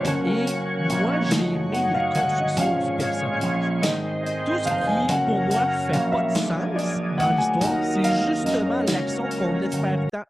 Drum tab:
HH |xxxxxx|xxxxxx|xxxxxx|xxxxxx|
SD |---o--|---o--|---o--|--oo--|
BD |o----o|o----o|o----o|o-----|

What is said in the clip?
Et moi, j'ai aimé la construction du personnage. Tout ce qui, pour moi, fait pas de sens dans l'histoire, c'est justement l'action qu'on espère tant